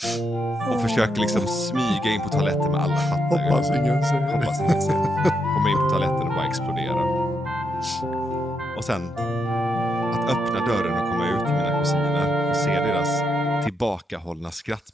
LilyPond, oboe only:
\new Staff \with { instrumentName = "Oboe" } { \time 4/4 \key bes \major \tempo 4 = 105 r4 d''4 r4 d''4 | r4 bes'4 r4 bes'4 | r4 b'4 r4 bes'4 | r4 c''4 r4 c''4 |
d''1 | bes'1 | }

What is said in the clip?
Och försöker liksom smyga in på toaletten med alla fattar ju. Hoppas ingen ser. Hoppas ingen ser. Kommer in på toaletten och bara exploderar. Och sen att öppna dörren och komma ut till mina kusiner och se deras tillbakahållna skratt.